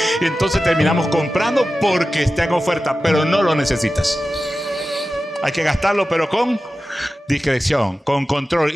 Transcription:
Already playing: lute E3 B3
0.03 horsehead fiddle A#4
0.21 horsehead fiddle B4
0.28 lute E3 B3, frame drum
0.53 lute E3 B3, horsehead fiddle E5
0.79 lute D3 A3, horsehead fiddle D5, frame drum
1.33 lute D3 A3, frame drum
1.60 lute D3 A3
1.88 lute D3 A3, frame drum
2.45 lute D3 A3, frame drum
2.73 lute D3 A3
3.00 lute D3, horsehead fiddle D5
3.04 lute A3, frame drum

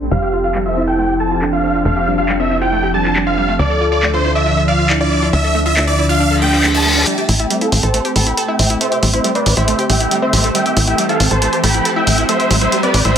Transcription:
Already playing: analog synth pad C4
0.11 analog synth bass F1, analog synth pad F3 G4 A4, synth pluck G3, soft synth lead G4, supersaw synth F5
0.22 synth pluck G4
0.33 synth pluck F4
0.44 synth pluck F4, supersaw synth F5
0.55 synth pluck G3, clap
0.66 synth pluck F4, supersaw synth E5
0.77 synth pluck C4, soft synth lead E4
0.87 synth pluck A4, supersaw synth G5
0.98 synth pluck A3
1.09 synth pluck G4
1.20 synth pluck A4, supersaw synth A5
1.31 synth pluck F4
1.42 soft synth lead D4, synth pluck A4, clap
1.53 synth pluck F4, supersaw synth F5
1.64 synth pluck C4
1.74 synth pluck F4
1.85 analog synth bass F1, synth pluck A3, supersaw synth F5
1.96 synth pluck G4
2.07 synth pluck G3, soft synth lead D4
2.18 synth pluck F4, supersaw synth F5
2.29 synth pluck G3, clap
2.40 synth pluck C4, supersaw synth E5
2.51 synth pluck C4, soft synth lead E4
2.61 synth pluck F4, supersaw synth G5
2.72 synth pluck A3
2.83 synth pluck G4
2.94 synth pluck G3, soft synth lead D4, supersaw synth A5
3.05 synth pluck F4, clap
3.16 synth pluck G3, clap
3.27 synth pluck C4, supersaw synth F5
3.37 synth pluck G3
3.48 synth pluck A3
3.59 analog synth bass D2, analog synth pad D3 F3 D4 E5, synth pluck A3, soft synth lead A4, supersaw synth D5
3.70 synth pluck A4
3.81 synth pluck F4
3.92 synth pluck F4, supersaw synth D5
4.03 synth pluck A3, clap
4.14 synth pluck F4, supersaw synth C5
4.24 synth pluck E4, soft synth lead F4
4.35 synth pluck D5, supersaw synth E5
4.46 synth pluck D4
4.57 synth pluck A4
4.68 synth pluck D5, supersaw synth F5
4.79 synth pluck F4
4.90 soft synth lead E4, synth pluck D5, clap
5.01 synth pluck F4, supersaw synth D5
5.11 synth pluck E4
5.22 synth pluck F4
5.33 analog synth bass D2, synth pluck D4, supersaw synth E5
5.44 synth pluck A4
5.55 synth pluck A3, soft synth lead D4
5.66 synth pluck F4, supersaw synth E5
5.77 synth pluck A3, clap
5.87 synth pluck E4, supersaw synth D5
5.98 soft synth lead D4, synth pluck E4
6.09 synth pluck F4, supersaw synth F5
6.20 synth pluck D4, reverse cymbal
6.31 synth pluck A4
6.42 synth pluck A3, soft synth lead D4, supersaw synth G5
6.53 synth pluck F4, clap
6.64 synth pluck A3, clap
6.74 synth pluck E4, supersaw synth A5
6.85 synth pluck A3
6.96 synth pluck D4
7.07 synth pluck G3, analog synth pad A3 C4 G4, supersaw synth E5 G5, closed hi-hat, riser
7.18 synth pluck G4, closed hi-hat
7.29 analog synth bass A1, synth pluck E4, open hi-hat
7.40 synth pluck E4, supersaw synth E5 G5, closed hi-hat
7.50 synth pluck G3, closed hi-hat
7.61 synth pluck E4, supersaw synth A4 F5, closed hi-hat
7.72 analog synth bass A1, synth pluck C4, open hi-hat
7.83 analog synth bass A1, synth pluck A4, supersaw synth C5 A5, closed hi-hat
7.94 synth pluck A3, closed hi-hat
8.05 synth pluck G4, closed hi-hat
8.16 analog synth bass A1, synth pluck A4, supersaw synth G5 B5, open hi-hat
8.27 synth pluck E4, closed hi-hat
8.37 synth pluck A4, closed hi-hat
8.48 synth pluck E4, supersaw synth E5 G5
8.59 analog synth bass A1, synth pluck C4, open hi-hat
8.70 synth pluck E4, closed hi-hat
8.81 synth pluck A3, supersaw synth C5 E5, closed hi-hat
8.92 synth pluck G4, closed hi-hat
9.03 analog synth bass A1, synth pluck G3, open hi-hat
9.13 synth pluck E4, supersaw synth C5 E5, closed hi-hat
9.24 synth pluck G3, closed hi-hat
9.35 synth pluck C4, supersaw synth B4 D5, closed hi-hat
9.46 analog synth bass A1, synth pluck C4, open hi-hat
9.57 analog synth bass A1, synth pluck E4, supersaw synth C5 E5, closed hi-hat
9.68 synth pluck A3, closed hi-hat
9.79 synth pluck G4, closed hi-hat
9.90 analog synth bass A1, synth pluck G3, supersaw synth E5 G5, open hi-hat
10.00 synth pluck E4, closed hi-hat
10.11 synth pluck G3, closed hi-hat
10.22 synth pluck C4, supersaw synth C5 E5
10.33 analog synth bass A1, synth pluck G3, open hi-hat
10.44 synth pluck A3, closed hi-hat
10.55 synth pluck G3, supersaw synth E5 G5, closed hi-hat
10.66 synth pluck G4, closed hi-hat
10.77 analog synth bass A1, synth pluck E4, open hi-hat
10.87 synth pluck E4, supersaw synth E5 G5, closed hi-hat
10.98 synth pluck G3, closed hi-hat
11.09 synth pluck E4, supersaw synth A4 F5, closed hi-hat
11.20 analog synth bass A1, synth pluck C4, open hi-hat
11.31 analog synth bass A1, synth pluck A4, supersaw synth C5 A5, closed hi-hat
11.42 synth pluck A3, closed hi-hat
11.53 synth pluck G4, closed hi-hat
11.64 analog synth bass A1, synth pluck A4, supersaw synth G5 B5, open hi-hat
11.74 synth pluck E4, closed hi-hat
11.85 synth pluck A4, closed hi-hat
11.96 synth pluck E4, supersaw synth E5 G5
12.07 analog synth bass A1, synth pluck C4, open hi-hat
12.18 synth pluck E4, closed hi-hat
12.29 synth pluck A3, supersaw synth C5 E5, closed hi-hat
12.40 synth pluck G4, closed hi-hat
12.51 analog synth bass A1, synth pluck G3, open hi-hat
12.61 synth pluck E4, supersaw synth C5 E5, closed hi-hat
12.72 synth pluck G3, closed hi-hat
12.83 synth pluck C4, supersaw synth B4 D5, closed hi-hat
12.94 analog synth bass A1, synth pluck C4, open hi-hat
13.05 analog synth bass A1, synth pluck E4, supersaw synth C5 E5, closed hi-hat

